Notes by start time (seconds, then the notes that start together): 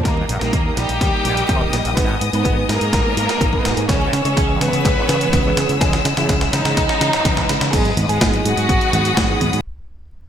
0.05 D#2 G3 A#3 D#4 G4 A#4 D#5 A#5 D#6, kick, snare, closed hi-hat
0.17 high conga
0.29 A#1, closed hi-hat
0.41 A#1 G3 A#3 D#4 A#4, snare, closed hi-hat
0.53 D#2, kick, closed hi-hat
0.77 A#1 G3 A#3 D#4 G4 A#4, snare, closed hi-hat
0.89 A#1, closed hi-hat
1.01 D#2, kick, snare, closed hi-hat
1.13 G3 A#3 D#4 A#4
1.25 A#1, closed hi-hat
1.37 G3 A#3 D#4 A#4, closed hi-hat
1.49 D#2, kick, closed hi-hat
1.61 G3 A#3 D#4 A#4, high conga
1.73 A#1, snare, closed hi-hat
1.85 A#1, closed hi-hat
1.97 G#1 G#3 B3 D#4 G#4 B4 G#5, kick, snare, closed hi-hat
2.09 high conga
2.21 G#2, closed hi-hat
2.33 G#2 G#3 B3 D#4 B4, closed hi-hat
2.45 G#1, kick, closed hi-hat
2.69 G#2 G#3 A#3 D#4 G#4 A#4, snare, closed hi-hat
2.81 G#2, closed hi-hat
2.93 G#1, kick, snare, closed hi-hat
3.05 G#3 B3 D#4 B4
3.17 G#2, closed hi-hat
3.29 G#3 B3 D#4, snare, closed hi-hat, high conga
3.41 G#1, kick, closed hi-hat
3.53 G#3 B3 D#4 B4, kick
3.65 G#2, snare, closed hi-hat
3.77 G#2, closed hi-hat
3.89 C#2 E3 G#3 C#4 G#4 C#5 C#6 E6, kick, snare, closed hi-hat
4.01 high conga
4.13 C#3, snare, closed hi-hat
4.25 C#3 E3 G#3 C#4 G#4 C#5, closed hi-hat
4.37 C#2, kick, snare, closed hi-hat
4.61 C#3 E3 G#3 B3 C#4 G#4 B4, snare, closed hi-hat
4.73 C#3, closed hi-hat
4.85 C#2, kick, snare, closed hi-hat
4.97 E3 G#3 C#4 G#4
5.09 C#3, snare, closed hi-hat
5.21 E3 G#3 C#4 G#4, closed hi-hat
5.33 C#2, kick, snare, closed hi-hat
5.45 E3 G#3 C#4 G#4, high conga
5.57 C#3, snare, closed hi-hat
5.69 C#3, closed hi-hat
5.81 C#2 E3 G#3 C#4 G#4 B5, kick, snare, closed hi-hat
5.93 snare, closed hi-hat, high conga
6.05 C#3, snare, closed hi-hat
6.17 C#3 E3 G#3 C#4 E4 G#4, snare, closed hi-hat
6.29 C#2, kick, snare, closed hi-hat
6.41 snare, closed hi-hat
6.53 C#3 E3 G#3 C#4 D#4 G#4, snare, closed hi-hat
6.65 C#3, snare, closed hi-hat
6.77 C#2, kick, snare, closed hi-hat
6.89 E3 G#3 C#4 G#4, snare
7.01 C#3, snare, closed hi-hat
7.13 snare, closed hi-hat, high conga
7.25 C#2 E3 G#3 C#4 B4, kick, snare, closed hi-hat
7.37 kick, snare
7.49 C#3, snare, closed hi-hat
7.61 C#3, snare, closed hi-hat
7.73 G#1 F#3 G#3 B3 D#4 G#4 F#5 B5 D#6, kick, closed hi-hat, crash
7.85 closed hi-hat
7.97 G#2, closed hi-hat, high conga
8.09 G#2 F#3 G#3 B3 D#4 G#4, closed hi-hat
8.21 G#1, kick, snare, closed hi-hat
8.34 closed hi-hat
8.45 G#2 F#3 B3 D#4 F#4 G#4, closed hi-hat
8.57 G#2, closed hi-hat
8.69 G#1, kick, closed hi-hat
8.81 F#3 B3 D#4 G#4, closed hi-hat
8.93 G#2, closed hi-hat, high conga
9.05 F#3 B3 D#4 G#4, closed hi-hat
9.17 G#1, kick, snare, closed hi-hat
9.29 F#3 B3 D#4 G#4
9.41 G#2, closed hi-hat, high conga
9.53 G#2, closed hi-hat